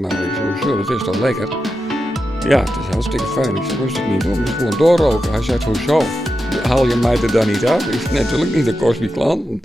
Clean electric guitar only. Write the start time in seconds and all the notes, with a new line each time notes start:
0.11 D4
0.24 muted clean electric guitar stroke
0.36 C#4
0.62 B3
0.88 muted clean electric guitar stroke
1.01 A3
1.13 C#4
1.26 muted clean electric guitar stroke
1.52 E4
1.90 D4
2.16 E4
2.29 muted clean electric guitar stroke
2.42 C#4
2.67 B3
2.93 muted clean electric guitar stroke
3.06 A3
3.19 C#4
3.31 muted clean electric guitar stroke
3.57 E4
3.95 D4
4.21 B3
4.34 muted clean electric guitar stroke
4.47 C#4
4.72 B3
4.98 muted clean electric guitar stroke
5.11 A3
5.24 C#4
5.37 muted clean electric guitar stroke
5.62 E4
6.01 D4
6.26 F#4
6.39 muted clean electric guitar stroke
6.52 C#4
6.77 B3
7.03 muted clean electric guitar stroke
7.16 A3
7.29 C#4
7.41 muted clean electric guitar stroke
7.67 E4
8.06 C#4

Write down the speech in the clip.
Nou, ik zei, hoezo, dat is toch lekker? Ja, het is hartstikke fijn. Ik zei, moest het niet doen, moest gewoon doorroken. Hij zei, hoezo? Haal je mij er dan niet af? Ik zei, natuurlijk niet, dat kost me klanten.